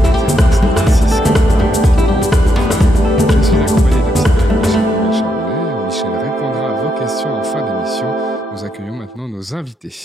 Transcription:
Already playing: tonewheel organ A3 C4 E4 G4, ambient pad G4 C5 E5 A5
0.04 nylon-string guitar E4, muted conga, djembe slap, djembe tone, shaker
0.14 nylon-string guitar G4
0.28 djembe tone, low conga, shaker
0.38 tonewheel organ A3 C4 E4 G4, kick, cross-stick, high conga, shaker
0.52 djembe slap, muted conga, djembe tone, shaker
0.63 nylon-string guitar C4, high conga
0.76 nylon-string guitar E3, cross-stick, djembe slap, djembe tone, djembe bass, shaker
0.87 tonewheel organ G3 B3 D4 G4, nylon-string guitar A3, ambient pad A3 B4 D5 B5, kick, djembe slap, muted conga, high conga, shaker
1.01 djembe tone, shaker
1.11 nylon-string guitar A4
1.25 nylon-string guitar A3, muted conga, djembe tone, low conga, shaker
1.35 nylon-string guitar A3, kick, cross-stick, shaker
1.50 djembe tone, shaker
1.59 nylon-string guitar A3, muted conga, high conga, djembe bass
1.74 djembe tone, shaker
1.83 nylon-string guitar B3, kick, high conga, shaker
1.98 nylon-string guitar E4, muted conga, djembe tone, shaker
2.08 nylon-string guitar G4, high conga
2.22 djembe tone, shaker
2.32 tonewheel organ G3 B3 D4 G4, kick, cross-stick, djembe bass, shaker
2.45 muted conga, djembe tone, high conga, shaker
2.56 nylon-string guitar B3, djembe slap
2.70 nylon-string guitar E3, cross-stick, djembe tone, shaker
2.80 tonewheel organ G3 B3 D4 G4, nylon-string guitar A3, ambient pad E5, kick, muted conga, djembe slap, high conga, shaker
2.95 djembe tone, shaker
3.05 nylon-string guitar A4
3.18 nylon-string guitar A3, muted conga, djembe tone, low conga, shaker
3.29 nylon-string guitar A3, kick, cross-stick, high conga, shaker
3.43 djembe tone, shaker
3.52 nylon-string guitar A3, muted conga, high conga, djembe bass
3.67 djembe tone, shaker
3.77 nylon-string guitar B3, kick, high conga, shaker
3.91 nylon-string guitar E4, muted conga, djembe slap, djembe tone, shaker
4.15 nylon-string guitar B3, djembe tone, low conga, shaker
4.25 kick, cross-stick, high conga, shaker
4.39 djembe slap, muted conga, djembe tone, shaker
4.50 tonewheel organ G3 B3 D4 G4, nylon-string guitar A3, high conga
4.63 nylon-string guitar A3, cross-stick, djembe slap, djembe tone, djembe bass, shaker
4.73 nylon-string guitar A3, tonewheel organ A3 C4 E4 G4, ambient pad E4 A4 C5 G5

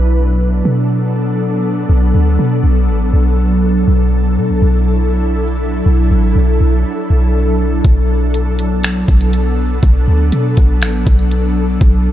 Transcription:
Already playing: 808-style bass B1, ambient pad F#3 B3 D4 A4
0.65 808-style bass B2
1.89 808-style bass B1
2.14 808-style bass D2
2.39 808-style bass B2
2.64 808-style bass B1
2.89 808-style bass A1
3.13 808-style bass B1
3.88 808-style bass B1, ambient pad D4 E4
4.37 808-style bass B2
4.50 808-style bass B1
4.62 808-style bass B1
5.86 808-style bass B1
6.11 808-style bass A1
6.36 808-style bass B1
6.60 808-style bass B1
7.10 808-style bass B1
7.84 808-style bass B1, ambient pad B3, kick, closed hi-hat
8.34 closed hi-hat
8.59 closed hi-hat
8.83 finger snap, closed hi-hat
9.08 808-style bass B1, kick, closed hi-hat
9.21 closed hi-hat
9.33 closed hi-hat
9.83 808-style bass B1, kick, closed hi-hat
10.08 808-style bass D2
10.32 808-style bass B2, closed hi-hat
10.57 808-style bass B1, kick, closed hi-hat
10.82 808-style bass A1, finger snap, closed hi-hat
11.07 808-style bass B1, kick, closed hi-hat
11.19 closed hi-hat
11.31 closed hi-hat
11.81 808-style bass B1, ambient pad F#3 E4 A4, kick, closed hi-hat

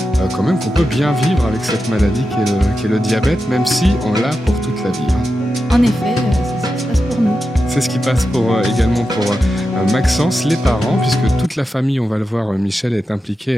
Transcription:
Already playing: nylon-string guitar B2 F#3 C#4 F#4
0.14 nylon-string guitar B2, kick, cabasa
0.30 closed hi-hat, cabasa
0.45 nylon-string guitar E4
0.60 closed hi-hat, cabasa
0.76 nylon-string guitar G#3, kick, cross-stick, cabasa
0.91 closed hi-hat, mid tom, cabasa
1.06 nylon-string guitar F#4
1.22 closed hi-hat, mid tom, cabasa
1.37 nylon-string guitar B2, kick, cabasa
1.54 cabasa
1.59 cabasa
1.64 cabasa
1.69 nylon-string guitar E4, cross-stick, cabasa
1.75 cabasa
1.79 cabasa
1.83 closed hi-hat, cabasa
1.99 nylon-string guitar G#3, kick, cabasa
2.15 cabasa
2.31 nylon-string guitar F#4
2.46 closed hi-hat, cabasa
2.61 nylon-string guitar B2, kick, cabasa
2.77 closed hi-hat, cabasa
2.92 nylon-string guitar E4
3.08 closed hi-hat, cabasa
3.23 nylon-string guitar G#3, kick, cross-stick, cabasa
3.38 closed hi-hat, cabasa
3.54 nylon-string guitar F#4
3.69 closed hi-hat, mid tom, cabasa
3.79 closed hi-hat
3.85 nylon-string guitar B2, kick, closed hi-hat, cabasa
4.01 cabasa
4.15 nylon-string guitar E4, cross-stick
4.31 closed hi-hat, cabasa
4.47 nylon-string guitar G#3, kick, cabasa
4.62 cabasa
4.77 nylon-string guitar F#4
4.93 closed hi-hat, cabasa
5.09 nylon-string guitar B2, kick, cabasa
5.24 closed hi-hat, cabasa
5.40 nylon-string guitar C#4
5.54 closed hi-hat, cabasa
5.70 nylon-string guitar E3, kick, cross-stick, cabasa
5.86 closed hi-hat, mid tom, cabasa
6.02 nylon-string guitar F#4
6.16 closed hi-hat, mid tom
6.32 nylon-string guitar B2, kick, cabasa
6.48 cabasa
6.63 nylon-string guitar C#4, cross-stick
6.78 closed hi-hat, cabasa
6.94 nylon-string guitar E3, kick, cabasa
7.11 cabasa
7.25 nylon-string guitar F#4
7.41 cabasa
7.55 nylon-string guitar B2, kick, cabasa
7.71 closed hi-hat
7.87 nylon-string guitar C#4
8.02 closed hi-hat, cabasa
8.17 nylon-string guitar F#3, kick, cross-stick, cabasa
8.33 closed hi-hat, cabasa
8.48 nylon-string guitar F#4
8.63 closed hi-hat, mid tom, cabasa
8.67 cabasa
8.70 cabasa
8.72 cabasa
8.74 cabasa
8.76 cabasa
8.78 nylon-string guitar B2, kick, cabasa
8.81 cabasa
8.95 cabasa
9.10 nylon-string guitar C#4, cross-stick
9.20 cross-stick
9.25 closed hi-hat, cabasa
9.31 cross-stick
9.41 nylon-string guitar F#3, kick, cabasa
9.57 cabasa
9.73 nylon-string guitar F#4
9.87 closed hi-hat, cabasa
10.03 nylon-string guitar B2, kick, cabasa
10.18 closed hi-hat, cabasa
10.35 nylon-string guitar E4
10.50 closed hi-hat, cabasa
10.53 closed hi-hat
10.57 closed hi-hat
10.62 nylon-string guitar G#3, kick, cross-stick, closed hi-hat
10.67 cabasa
10.81 closed hi-hat, mid tom, cabasa
10.96 nylon-string guitar F#4
11.11 closed hi-hat, mid tom, cabasa
11.27 nylon-string guitar B2, kick, cabasa

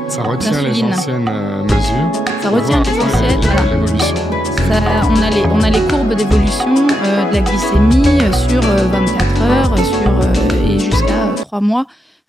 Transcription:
Already playing: ambient pad D3 B3 A4 C#5, tine electric piano B3 D4 F#4 A4 C#5, nylon-string guitar B4
0.25 low woodblock
0.40 low conga
0.54 high conga
0.98 low woodblock
1.26 high conga, low woodblock
1.69 fingered electric bass A1, ambient pad C#3 A3 E4 G#4, synth pluck G#3, tine electric piano A3 C#4 E4 G#4 C#5, nylon-string guitar G#4, kick, open hi-hat, shaker
1.84 open hi-hat, shaker
1.98 synth pluck C#4
2.13 synth pluck G#3, tine electric piano A3 C#4 E4 G#4 C#5, shaker
2.27 nylon-string guitar G#4, finger snap, open hi-hat, low woodblock, shaker
2.42 synth pluck E4, open hi-hat, shaker
2.55 synth pluck G#3, tine electric piano A3 C#4 E4 G#4 E5
2.71 kick, shaker
2.85 synth pluck C#4, nylon-string guitar B4, open hi-hat, shaker
3.00 synth pluck G#3, tine electric piano A3 C#4 E4 G#4 C#5, open hi-hat, shaker
3.13 fingered electric bass A1, low woodblock
3.29 synth pluck E4, kick, shaker
3.42 fingered electric bass C#2, synth pluck G#3, tine electric piano A3 C#4 E4 G#4 E5, nylon-string guitar C#5, open hi-hat, shaker
3.58 finger snap, kick, open hi-hat, shaker
3.71 fingered electric bass E2, synth pluck C#4
3.87 synth pluck G#3, shaker
4.00 ambient pad D3 F#4 C#5, tine electric piano G#3 D4 E4 F#4 C#5, nylon-string guitar D5, open hi-hat, low woodblock, shaker
4.16 synth pluck D4, open hi-hat, shaker
4.29 synth pluck G#3, nylon-string guitar B4
4.44 tine electric piano G#3 D4 E4 F#4 C#5, shaker
4.58 fingered electric bass E1, synth pluck C#4, finger snap, open hi-hat, shaker
4.74 synth pluck G#3, open hi-hat, shaker
4.86 tine electric piano G#3 D4 E4 F#4 D5, nylon-string guitar B4, low woodblock
5.02 synth pluck D4, kick, shaker
5.15 synth pluck G#3, nylon-string guitar G#4, open hi-hat, shaker
5.30 tine electric piano G#3 D4 E4 F#4 C#5, open hi-hat, shaker
5.44 fingered electric bass E2, synth pluck C#4
5.60 synth pluck G#3, kick, shaker
5.73 tine electric piano B3 C#4 E4 G#4 E5, nylon-string guitar F#4, open hi-hat, low woodblock, shaker
5.89 synth pluck D4, finger snap, kick, open hi-hat, shaker
6.02 synth pluck G#3, ambient pad B3 E4
6.19 shaker
6.31 fingered electric bass C#2, tine electric piano B3 C#4 E4 G#4 C#5, synth pluck C#4, nylon-string guitar G#4, kick, open hi-hat, shaker
6.47 synth pluck G#3, open hi-hat, shaker
6.60 low woodblock
6.75 tine electric piano B3 C#4 E4 G#4 C#5, synth pluck E4, shaker
6.89 synth pluck G#3, nylon-string guitar G#4, finger snap, open hi-hat, shaker
7.04 open hi-hat, shaker
7.17 tine electric piano B3 C#4 E4 G#4 E5, synth pluck C#4
7.33 synth pluck G#3, kick, shaker
7.46 nylon-string guitar B4, open hi-hat, low woodblock, shaker
7.62 tine electric piano B3 C#4 E4 G#4 C#5, synth pluck E4, open hi-hat, shaker
7.74 fingered electric bass C#2, synth pluck G#3
7.91 kick, shaker
8.04 fingered electric bass E2, tine electric piano B3 D4 F#4 A4 C#5, synth pluck C#4, nylon-string guitar C#5, open hi-hat, shaker
8.20 synth pluck G#3, finger snap, kick, open hi-hat, shaker
8.32 fingered electric bass B1, ambient pad A3 B3 D4, low woodblock
8.49 synth pluck D4, shaker
8.62 synth pluck A3, tine electric piano B3 D4 F#4 A4 C#5, nylon-string guitar D5, open hi-hat, shaker
8.78 open hi-hat, shaker
8.91 synth pluck C#4, nylon-string guitar B4
9.06 synth pluck A3, tine electric piano B3 D4 F#4 A4 C#5, shaker
9.20 fingered electric bass F#1, finger snap, open hi-hat, low woodblock, shaker
9.36 synth pluck D4, open hi-hat, shaker
9.47 synth pluck A3, tine electric piano B3 D4 F#4 A4 D5, nylon-string guitar B4
9.64 kick, shaker
9.77 synth pluck C#4, nylon-string guitar A4, open hi-hat, shaker
9.92 synth pluck A3, tine electric piano B3 D4 F#4 A4 C#5, open hi-hat, shaker
10.06 fingered electric bass B1, low woodblock
10.21 synth pluck D4, kick, shaker
10.34 synth pluck A3, tine electric piano B3 D4 F#4 A4 D5, nylon-string guitar A4, open hi-hat, shaker
10.50 finger snap, kick, open hi-hat, shaker
10.63 fingered electric bass F#1, synth pluck C#4
10.79 synth pluck A3, shaker
10.91 fingered electric bass A1, tine electric piano A3 C#4 E4 G#4 C#5, ambient pad E4 G#5, nylon-string guitar C#5, kick, open hi-hat, shaker
11.08 synth pluck E4, open hi-hat, shaker
11.22 synth pluck G#3
11.36 tine electric piano A3 C#4 E4 G#4 C#5, shaker

